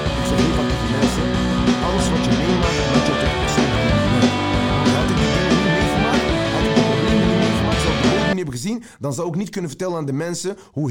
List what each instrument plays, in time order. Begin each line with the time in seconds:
0.05 picked electric bass B1, distorted electric guitar B2 F#3 B3, kick, open hi-hat
0.22 picked electric bass B1, distorted electric guitar B2 F#3 B3, open hi-hat
0.30 kick
0.38 picked electric bass B1, distorted electric guitar B2 F#3 B3, snare, open hi-hat
0.53 picked electric bass B2, distorted electric guitar B2 F#3 B3, kick, open hi-hat
0.69 picked electric bass B1, distorted electric guitar B2 F#3 B3, kick, open hi-hat
0.86 picked electric bass A2, distorted electric guitar B2 F#3 B3, open hi-hat
1.02 picked electric bass B1, distorted electric guitar B2 F#3 B3, snare, open hi-hat
1.18 picked electric bass B1, distorted electric guitar B2 F#3 B3, kick, open hi-hat
1.34 picked electric bass B1, distorted electric guitar B2 F#3 B3, kick, open hi-hat
1.50 picked electric bass B1, distorted electric guitar B2 F#3 B3, open hi-hat
1.58 kick
1.66 distorted electric guitar B2 F#3 B3, picked electric bass B2, snare, open hi-hat
1.81 picked electric bass B1, distorted electric guitar B2 F#3 B3, kick, open hi-hat
1.98 picked electric bass B1, distorted electric guitar B2 F#3 B3, kick, snare
2.15 picked electric bass B1, distorted electric guitar B2 F#3 B3, snare
2.30 picked electric bass B1, distorted electric guitar B2 F#3 B3, snare
2.45 picked electric bass B1, distorted electric guitar B2 F#3 B3, snare
2.62 picked electric bass D2, distorted electric guitar D3 A3 D4, lead electric guitar A3 A4, kick, crash
2.78 picked electric bass D2, distorted electric guitar D3 A3 D4, lead electric guitar C#4 C#5, kick
2.94 picked electric bass D2, distorted electric guitar D3 A3 D4, lead electric guitar D4 D5, snare, open hi-hat
3.10 picked electric bass D2, distorted electric guitar D3 A3 D4, lead electric guitar D4 D5
3.25 picked electric bass D2, distorted electric guitar D3 A3 D4, lead electric guitar F#4 F#5, kick, open hi-hat
3.42 picked electric bass D2, distorted electric guitar D3 A3 D4, lead electric guitar G4 G5, kick
3.57 picked electric bass D2, distorted electric guitar D3 A3 D4, lead electric guitar F#4 F#5, snare, open hi-hat
3.73 picked electric bass D2, distorted electric guitar D3 A3 D4, lead electric guitar E4 E5, kick
3.88 picked electric bass G1, distorted electric guitar G2 D3 G3, lead electric guitar D4 D5, kick, open hi-hat
4.05 picked electric bass G1, distorted electric guitar G2 D3 G3, lead electric guitar B3 B4, kick
4.21 picked electric bass G1, distorted electric guitar G2 D3 G3, snare, open hi-hat
4.37 distorted electric guitar G2 D3 G3
4.53 picked electric bass G1, distorted electric guitar G2 D3 G3, kick, open hi-hat
4.69 picked electric bass G1, distorted electric guitar G2 D3 G3, kick
4.85 picked electric bass G1, distorted electric guitar G2 D3 G3, snare, open hi-hat
5.01 picked electric bass G1, distorted electric guitar G2 D3 G3, kick
5.17 picked electric bass D2, distorted electric guitar D3 A3 D4, lead electric guitar A3 A4, kick, crash
5.33 picked electric bass D2, distorted electric guitar D3 A3 D4, lead electric guitar C#4 C#5, kick
5.48 picked electric bass D2, distorted electric guitar D3 A3 D4, lead electric guitar D4 D5, snare, open hi-hat
5.65 picked electric bass D2, distorted electric guitar D3 A3 D4, lead electric guitar D4 D5
5.81 picked electric bass D2, distorted electric guitar D3 A3 D4, lead electric guitar F#4 F#5, kick, open hi-hat
5.96 picked electric bass D2, distorted electric guitar D3 A3 D4, lead electric guitar G4 G5, kick
6.12 picked electric bass D2, distorted electric guitar D3 A3 D4, lead electric guitar F#4 F#5, snare, open hi-hat
6.29 picked electric bass A1, distorted electric guitar A2 E3 A3, lead electric guitar E4 E5, kick
6.44 picked electric bass A1, distorted electric guitar A2 E3 A3, lead electric guitar C#4 C#5, open hi-hat
6.60 picked electric bass A1, distorted electric guitar A2 E3 A3, lead electric guitar A3 A4, kick
6.76 picked electric bass A1, distorted electric guitar A2 E3 A3, snare, open hi-hat
6.91 distorted electric guitar A2 E3 A3
7.07 picked electric bass A1, distorted electric guitar A2 E3 A3, kick, open hi-hat
7.23 picked electric bass A1, distorted electric guitar A2 E3 A3, kick
7.40 picked electric bass A1, distorted electric guitar A2 E3 A3, snare
7.56 picked electric bass A1, distorted electric guitar A2 E3 A3, floor tom
7.72 picked electric bass D2, distorted electric guitar D3 A3 D4, lead electric guitar A3 A4, kick, open hi-hat, crash
7.87 picked electric bass D2, distorted electric guitar D3 A3 D4, lead electric guitar C#4 C#5, kick
8.02 picked electric bass D2, distorted electric guitar D3 A3 D4, lead electric guitar D4 D5, snare, open hi-hat
8.18 picked electric bass D2, distorted electric guitar D3 A3 D4, lead electric guitar D4 D5